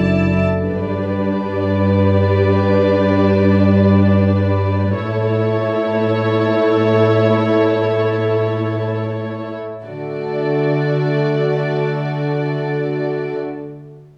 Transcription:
Already playing: F#1 F#2 D4 E4 A4 D5 A5
0.30 A4
0.64 G2 D4 G4 B4 D5
4.95 A2 A3 E4 A4 C#5
9.85 D3 A3 F#4 A4 D5

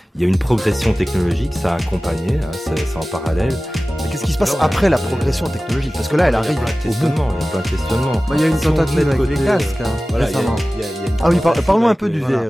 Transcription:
0.33 F4 F5 F6, kick, closed hi-hat, tambourine
0.47 closed hi-hat, tambourine
0.56 A#4 C5, open hi-hat, tambourine
0.71 C#2 F4 G#4 A#4 C#5 G#5, cross-stick, closed hi-hat, tambourine
0.82 A#4, kick, clap, closed hi-hat, tambourine
0.93 D#5, closed hi-hat
0.98 G#5
1.07 G#4, open hi-hat, tambourine
1.20 G#4, closed hi-hat, tambourine
1.31 C#2 F4 G#4 C#5 C#6, kick, closed hi-hat, tambourine
1.45 closed hi-hat
1.55 C#2 F4 G#4 C#5 G#5, open hi-hat, tambourine, high conga
1.69 closed hi-hat, tambourine
1.79 kick, clap, closed hi-hat, tambourine, high conga
1.93 closed hi-hat
2.04 C#2 F4 G#4 A#4 C#5 G#5, open hi-hat, tambourine
2.18 closed hi-hat, tambourine
2.29 kick, closed hi-hat, tambourine
2.41 closed hi-hat, tambourine
2.53 A#4, open hi-hat, tambourine
2.66 D#2 D#4 G4 A#4 C#5 G5, cross-stick, closed hi-hat, tambourine
2.77 kick, clap, closed hi-hat, tambourine
2.91 closed hi-hat
3.02 open hi-hat, tambourine
3.15 G5, closed hi-hat, tambourine
3.26 kick, closed hi-hat, tambourine
3.40 D#2 D#4 A#4 C#5 G5, closed hi-hat
3.50 open hi-hat, tambourine, high conga
3.64 closed hi-hat, tambourine
3.75 kick, clap, closed hi-hat, tambourine, high conga
3.88 D#2 D#4 A#4 C#5 A#5, closed hi-hat
3.98 D#2 D#4 A#4 C#5 G5, open hi-hat, tambourine
4.12 closed hi-hat, tambourine
4.24 kick, closed hi-hat, tambourine
4.37 closed hi-hat, tambourine
4.48 C5, open hi-hat, tambourine
4.61 F2 D#4 G#4 A#4 C5 F5, cross-stick, closed hi-hat, tambourine
4.72 A#4, kick, clap, closed hi-hat, tambourine
4.86 closed hi-hat
4.97 G#4, open hi-hat, tambourine
5.01 G#5
5.10 G#4, closed hi-hat, tambourine
5.21 F2 D#4 G#4 C5 G#5, kick, closed hi-hat, tambourine
5.35 closed hi-hat
5.46 F2 D#4 G#4 C5 F5, open hi-hat, tambourine, high conga
5.59 F4, closed hi-hat, tambourine
5.70 kick, clap, closed hi-hat, tambourine, high conga
5.83 closed hi-hat
5.94 D#2 D#4 G4 A#4 C5 G#5, open hi-hat, tambourine
6.08 closed hi-hat, tambourine
6.14 F5
6.19 kick, closed hi-hat, tambourine
6.32 closed hi-hat, tambourine
6.43 F4, open hi-hat, tambourine
6.53 D#2 D#4 F4 A#4 C5 G#5 C6, cross-stick, closed hi-hat, tambourine
6.67 kick, clap, closed hi-hat, tambourine
6.81 open hi-hat
6.92 A#5, open hi-hat, tambourine
7.06 closed hi-hat, tambourine
7.16 kick, closed hi-hat, tambourine
7.30 D#2 D#4 A#4 C5 G#5, closed hi-hat
7.41 open hi-hat, tambourine, high conga
7.54 closed hi-hat, tambourine
7.65 kick, clap, closed hi-hat, tambourine, high conga
7.79 D#2 D#4 A#4 C5 A#5, closed hi-hat
7.90 D#2 D#4 A#4 C5 G#5, open hi-hat, tambourine
8.02 closed hi-hat, tambourine
8.14 F4, kick, closed hi-hat, tambourine
8.28 A#4, closed hi-hat, tambourine
8.38 C5, open hi-hat, tambourine
8.52 C#2 F4 G#4 A#4 C#5 G#5, cross-stick, closed hi-hat, tambourine
8.62 A#4, kick, clap, closed hi-hat, tambourine
8.76 closed hi-hat
8.87 G#4, open hi-hat, tambourine
9.00 G#4 D#5 G#5, closed hi-hat, tambourine
9.12 C#2 F4 G#4 C#5 C#6, kick, closed hi-hat, tambourine
9.25 closed hi-hat
9.36 C#2 F4 G#4 C#5 G#5, open hi-hat, tambourine, high conga
9.49 closed hi-hat, tambourine
9.60 kick, clap, closed hi-hat, tambourine, high conga
9.74 closed hi-hat
9.85 C#2 F4 G#4 A#4 C#5 G#5, open hi-hat, tambourine
9.98 closed hi-hat, tambourine
10.09 kick, closed hi-hat, tambourine
10.22 closed hi-hat, tambourine
10.33 A#4, open hi-hat, tambourine
10.47 D#2 D#4 G4 A#4 C#5 G5, cross-stick, closed hi-hat, tambourine
10.58 kick, clap, closed hi-hat, tambourine
10.71 closed hi-hat
10.82 open hi-hat, tambourine
10.96 G5, closed hi-hat, tambourine
11.07 kick, closed hi-hat, tambourine
11.20 D#2 D#4 A#4 C#5 G5, closed hi-hat
11.31 open hi-hat, tambourine, high conga
11.45 closed hi-hat, tambourine
11.55 kick, clap, closed hi-hat, tambourine, high conga
11.69 D#2 D#4 A#4 C#5 A#5, closed hi-hat

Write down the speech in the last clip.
Il y a une progression technologique, ça a accompagné, hein, c'est c'est en parallèle. Mais qu'est-ce qui se passe après la progression euh, technologique Parce que là, elle Il y a arrive plein de au bout. questionnements, il y a plein de questionnements. Bah, il y a une tentative avec côté, les casques, voilà, il y a- récemment. il y a- il y a une Ah oui, parlons un peu du voilà.